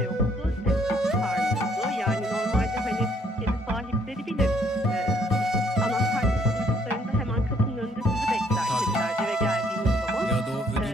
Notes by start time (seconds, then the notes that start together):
Already playing: B4
0.10 taiko high
0.19 taiko, taiko low-mid, taiko mid, taiko high, high woodblock
0.44 taiko
0.57 taiko high
0.66 C#5, taiko, taiko low-mid, taiko high, high woodblock
0.90 taiko rim, taiko high, high woodblock
1.04 taiko high, high woodblock
1.13 F#5, taiko low-mid, taiko high, high woodblock
1.37 taiko high, high woodblock
1.51 taiko low-mid, taiko high, high woodblock
1.55 A5
1.60 F#5, taiko rim, taiko high, high woodblock
1.84 taiko rim, taiko high, high woodblock
1.98 high woodblock
2.07 E5, taiko low-mid, taiko high, high woodblock
2.22 E5
2.31 taiko high, high woodblock
2.45 taiko high, high woodblock
2.53 F#5, taiko, taiko mid, taiko high, high woodblock
2.77 taiko rim, taiko high, high woodblock
2.91 taiko high, high woodblock
3.00 taiko mid, taiko high, high woodblock
3.24 taiko high, high woodblock
3.38 taiko mid, taiko high, high woodblock
3.46 taiko rim, taiko, taiko high, high woodblock
3.70 taiko rim, taiko, taiko high, high woodblock
3.84 high woodblock
3.93 taiko mid, taiko high, high woodblock
4.16 taiko high, high woodblock
4.30 taiko high, high woodblock
4.39 C#5, taiko, taiko low-mid, taiko high, high woodblock
4.62 taiko high
4.76 taiko high
4.84 F#5, taiko low-mid, taiko high, high woodblock
5.08 taiko low-mid, taiko high, high woodblock
5.21 taiko high, high woodblock
5.30 F#5, taiko low-mid, taiko high, high woodblock
5.53 taiko low-mid, taiko high, high woodblock
5.67 high woodblock
5.76 E5, taiko low-mid, taiko high, high woodblock
5.90 F#5
5.99 taiko low-mid, taiko high, high woodblock
6.13 taiko high, high woodblock
6.22 E5, taiko, taiko low-mid, taiko mid, taiko high, high woodblock
6.36 taiko low-mid, taiko mid
6.45 taiko low-mid, taiko mid, taiko high, high woodblock
6.59 taiko high, high woodblock
6.68 taiko low-mid, taiko mid, taiko high, high woodblock
6.91 taiko rim, taiko high, high woodblock
7.04 taiko high, high woodblock
7.13 taiko, taiko low-mid, taiko mid, taiko high, high woodblock
7.28 taiko low-mid, taiko mid
7.36 taiko, taiko low-mid, taiko mid, taiko high, high woodblock
7.50 taiko low-mid, taiko mid, high woodblock
7.59 taiko low-mid, taiko mid, taiko high, high woodblock
7.82 taiko high, high woodblock
7.96 taiko high, high woodblock
8.01 B5, high woodblock
8.05 A5, taiko, taiko low-mid, taiko high
8.28 taiko rim, taiko high
8.41 taiko high, high woodblock
8.49 B5, taiko low-mid, taiko high, high woodblock
8.73 taiko high, high woodblock
8.86 taiko low-mid, taiko high, high woodblock
8.95 E5, taiko rim, taiko high, high woodblock
9.18 taiko rim, taiko high, high woodblock
9.32 high woodblock
9.41 taiko low-mid, taiko high, high woodblock
9.63 taiko high, high woodblock
9.77 taiko high, high woodblock
9.85 E5, taiko, taiko mid, taiko high, high woodblock
10.08 taiko rim, taiko high, high woodblock
10.22 taiko high, high woodblock
10.31 taiko mid, taiko high, high woodblock
10.53 taiko high, high woodblock
10.67 taiko mid, taiko high
10.76 taiko rim, taiko, taiko high, high woodblock